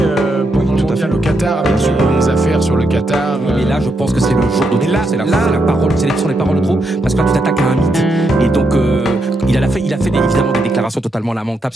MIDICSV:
0, 0, Header, 1, 5, 480
1, 0, Start_track
1, 0, Tempo, 740741
1, 1532, Time_signature, 4, 2, 24, 8
1, 7038, End_track
2, 0, Start_track
2, 0, Title_t, "Tine electric piano"
2, 0, Program_c, 0, 4
2, 0, Control_c, 0, 64, 127
2, 0, Note_on_c, 0, 55, 70
2, 0, Note_on_c, 0, 64, 70
2, 0, Note_on_c, 0, 65, 63
2, 0, Note_on_c, 0, 67, 80
2, 0, Note_on_c, 0, 71, 62
2, 0, Note_on_c, 0, 72, 82
2, 460, Note_off_c, 0, 55, 0
2, 463, Note_off_c, 0, 64, 0
2, 466, Note_off_c, 0, 65, 0
2, 469, Note_off_c, 0, 67, 0
2, 951, Note_on_c, 0, 77, 58
2, 955, Note_off_c, 0, 72, 0
2, 955, Note_on_c, 0, 72, 50
2, 1048, Note_off_c, 0, 77, 0
2, 1051, Note_off_c, 0, 72, 0
2, 1057, Note_on_c, 0, 74, 59
2, 1062, Note_on_c, 0, 69, 52
2, 1183, Note_off_c, 0, 74, 0
2, 1185, Note_off_c, 0, 69, 0
2, 1192, Note_on_c, 0, 72, 58
2, 1194, Note_on_c, 0, 67, 50
2, 1286, Note_on_c, 0, 55, 78
2, 1293, Note_on_c, 0, 62, 72
2, 1299, Control_c, 0, 64, 0
2, 1299, Note_on_c, 0, 66, 77
2, 1305, Note_off_c, 0, 71, 0
2, 1306, Note_on_c, 0, 68, 67
2, 1346, Note_off_c, 0, 68, 0
2, 1348, Note_on_c, 0, 69, 86
2, 1416, Control_c, 0, 64, 127
2, 1417, Note_off_c, 0, 72, 0
2, 1418, Note_off_c, 0, 67, 0
2, 2139, Note_off_c, 0, 55, 0
2, 2143, Note_off_c, 0, 62, 0
2, 2146, Note_off_c, 0, 66, 0
2, 2170, Note_off_c, 0, 69, 0
2, 2728, Note_on_c, 0, 54, 62
2, 2734, Note_on_c, 0, 62, 68
2, 2740, Note_on_c, 0, 66, 68
2, 2748, Note_on_c, 0, 71, 84
2, 2769, Note_on_c, 0, 55, 75
2, 2777, Note_off_c, 0, 54, 0
2, 3371, Note_off_c, 0, 62, 0
2, 3375, Note_off_c, 0, 66, 0
2, 3378, Note_off_c, 0, 71, 0
2, 3389, Note_off_c, 0, 55, 0
2, 3447, Note_on_c, 0, 55, 74
2, 3453, Note_on_c, 0, 62, 64
2, 3460, Note_on_c, 0, 66, 68
2, 3467, Note_on_c, 0, 68, 63
2, 3507, Note_off_c, 0, 68, 0
2, 3509, Note_on_c, 0, 69, 78
2, 4300, Note_off_c, 0, 55, 0
2, 4303, Note_off_c, 0, 62, 0
2, 4306, Note_off_c, 0, 66, 0
2, 4331, Note_off_c, 0, 69, 0
2, 4647, Note_on_c, 0, 54, 59
2, 4654, Note_on_c, 0, 62, 73
2, 4661, Note_on_c, 0, 66, 69
2, 4666, Note_on_c, 0, 71, 84
2, 4689, Note_on_c, 0, 55, 70
2, 4697, Note_off_c, 0, 54, 0
2, 5291, Note_off_c, 0, 62, 0
2, 5295, Note_off_c, 0, 66, 0
2, 5298, Note_off_c, 0, 71, 0
2, 5309, Note_off_c, 0, 55, 0
2, 5370, Note_on_c, 0, 55, 71
2, 5376, Note_on_c, 0, 64, 68
2, 5379, Control_c, 0, 64, 0
2, 5382, Note_on_c, 0, 65, 61
2, 5389, Note_on_c, 0, 72, 76
2, 5488, Control_c, 0, 64, 127
2, 6221, Note_off_c, 0, 55, 0
2, 6224, Note_off_c, 0, 64, 0
2, 6227, Note_off_c, 0, 65, 0
2, 6231, Note_off_c, 0, 72, 0
2, 6566, Note_on_c, 0, 55, 76
2, 6574, Note_on_c, 0, 64, 71
2, 6580, Note_on_c, 0, 65, 70
2, 6586, Note_on_c, 0, 72, 80
2, 7038, Note_off_c, 0, 55, 0
2, 7038, Note_off_c, 0, 64, 0
2, 7038, Note_off_c, 0, 65, 0
2, 7038, Note_off_c, 0, 72, 0
2, 7038, End_track
3, 0, Start_track
3, 0, Title_t, "Fingered electric bass"
3, 0, Program_c, 1, 33
3, 347, Note_on_c, 1, 36, 76
3, 550, Note_off_c, 1, 36, 0
3, 721, Note_on_c, 1, 33, 70
3, 925, Note_off_c, 1, 33, 0
3, 1065, Note_on_c, 1, 38, 84
3, 1269, Note_off_c, 1, 38, 0
3, 1297, Note_on_c, 1, 40, 79
3, 1923, Note_off_c, 1, 40, 0
3, 2261, Note_on_c, 1, 38, 78
3, 2467, Note_off_c, 1, 38, 0
3, 2640, Note_on_c, 1, 35, 75
3, 2844, Note_off_c, 1, 35, 0
3, 3460, Note_on_c, 1, 40, 91
3, 3875, Note_off_c, 1, 40, 0
3, 4183, Note_on_c, 1, 42, 73
3, 4388, Note_off_c, 1, 42, 0
3, 4558, Note_on_c, 1, 35, 77
3, 4763, Note_off_c, 1, 35, 0
3, 5039, Note_on_c, 1, 40, 74
3, 5125, Note_off_c, 1, 40, 0
3, 5147, Note_on_c, 1, 52, 81
3, 5349, Note_off_c, 1, 52, 0
3, 5379, Note_on_c, 1, 38, 87
3, 5795, Note_off_c, 1, 38, 0
3, 6108, Note_on_c, 1, 36, 79
3, 6310, Note_off_c, 1, 36, 0
3, 6484, Note_on_c, 1, 33, 72
3, 6686, Note_off_c, 1, 33, 0
3, 7038, End_track
4, 0, Start_track
4, 0, Title_t, "Cajon"
4, 110, Note_on_c, 9, 38, 97
4, 175, Note_off_c, 9, 38, 0
4, 486, Note_on_c, 9, 38, 29
4, 551, Note_off_c, 9, 38, 0
4, 571, Note_on_c, 9, 38, 37
4, 635, Note_off_c, 9, 38, 0
4, 814, Note_on_c, 9, 36, 86
4, 879, Note_off_c, 9, 36, 0
4, 970, Note_on_c, 9, 38, 31
4, 1035, Note_off_c, 9, 38, 0
4, 1074, Note_on_c, 9, 38, 101
4, 1139, Note_off_c, 9, 38, 0
4, 1292, Note_on_c, 9, 36, 94
4, 1357, Note_off_c, 9, 36, 0
4, 1445, Note_on_c, 9, 38, 17
4, 1510, Note_off_c, 9, 38, 0
4, 1538, Note_on_c, 9, 38, 40
4, 1603, Note_off_c, 9, 38, 0
4, 1774, Note_on_c, 9, 38, 30
4, 1838, Note_off_c, 9, 38, 0
4, 2031, Note_on_c, 9, 38, 98
4, 2096, Note_off_c, 9, 38, 0
4, 2408, Note_on_c, 9, 38, 30
4, 2473, Note_off_c, 9, 38, 0
4, 2491, Note_on_c, 9, 38, 38
4, 2556, Note_off_c, 9, 38, 0
4, 2727, Note_on_c, 9, 38, 32
4, 2792, Note_off_c, 9, 38, 0
4, 2864, Note_on_c, 9, 36, 75
4, 2885, Note_on_c, 9, 38, 30
4, 2929, Note_off_c, 9, 36, 0
4, 2950, Note_off_c, 9, 38, 0
4, 2993, Note_on_c, 9, 38, 91
4, 3058, Note_off_c, 9, 38, 0
4, 3214, Note_on_c, 9, 36, 73
4, 3278, Note_off_c, 9, 36, 0
4, 3365, Note_on_c, 9, 38, 17
4, 3430, Note_off_c, 9, 38, 0
4, 3454, Note_on_c, 9, 36, 101
4, 3519, Note_off_c, 9, 36, 0
4, 3692, Note_on_c, 9, 38, 32
4, 3757, Note_off_c, 9, 38, 0
4, 3826, Note_on_c, 9, 36, 81
4, 3890, Note_off_c, 9, 36, 0
4, 3953, Note_on_c, 9, 38, 94
4, 4017, Note_off_c, 9, 38, 0
4, 4167, Note_on_c, 9, 38, 31
4, 4232, Note_off_c, 9, 38, 0
4, 4316, Note_on_c, 9, 38, 18
4, 4329, Note_off_c, 9, 38, 0
4, 4329, Note_on_c, 9, 38, 31
4, 4394, Note_off_c, 9, 38, 0
4, 4413, Note_on_c, 9, 38, 38
4, 4478, Note_off_c, 9, 38, 0
4, 4650, Note_on_c, 9, 38, 31
4, 4715, Note_off_c, 9, 38, 0
4, 4810, Note_on_c, 9, 38, 33
4, 4875, Note_off_c, 9, 38, 0
4, 4914, Note_on_c, 9, 38, 102
4, 4979, Note_off_c, 9, 38, 0
4, 5142, Note_on_c, 9, 38, 32
4, 5207, Note_off_c, 9, 38, 0
4, 5284, Note_on_c, 9, 38, 31
4, 5349, Note_off_c, 9, 38, 0
4, 5374, Note_on_c, 9, 36, 100
4, 5438, Note_off_c, 9, 36, 0
4, 5612, Note_on_c, 9, 38, 31
4, 5676, Note_off_c, 9, 38, 0
4, 5868, Note_on_c, 9, 38, 98
4, 5933, Note_off_c, 9, 38, 0
4, 6248, Note_on_c, 9, 38, 32
4, 6313, Note_off_c, 9, 38, 0
4, 6333, Note_on_c, 9, 38, 37
4, 6398, Note_off_c, 9, 38, 0
4, 6569, Note_on_c, 9, 38, 31
4, 6634, Note_off_c, 9, 38, 0
4, 6706, Note_on_c, 9, 36, 76
4, 6729, Note_on_c, 9, 38, 33
4, 6770, Note_off_c, 9, 36, 0
4, 6794, Note_off_c, 9, 38, 0
4, 6834, Note_on_c, 9, 38, 97
4, 6899, Note_off_c, 9, 38, 0
4, 7038, End_track
5, 0, Start_track
5, 0, Title_t, "Muted fingered electric bass strokes"
5, 587, Note_on_c, 9, 29, 40
5, 652, Note_off_c, 9, 29, 0
5, 2503, Note_on_c, 9, 29, 40
5, 2568, Note_off_c, 9, 29, 0
5, 4424, Note_on_c, 9, 29, 39
5, 4489, Note_off_c, 9, 29, 0
5, 4904, Note_on_c, 9, 29, 41
5, 4968, Note_off_c, 9, 29, 0
5, 6349, Note_on_c, 9, 29, 38
5, 6414, Note_off_c, 9, 29, 0
5, 7038, End_track
0, 0, End_of_file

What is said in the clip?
euh, pendant Oui, le tout à mondial fait. au Qatar avec les, les affaires sur le Qatar. Oui, mais là, je pense que c'est le jour de trop. C'est la, c'est la parole, c'est les, sont les paroles de trop. Parce que là, tu t'attaques à un mythe. Et donc, euh, il a fait, il a fait des- évidemment des déclarations totalement lamentables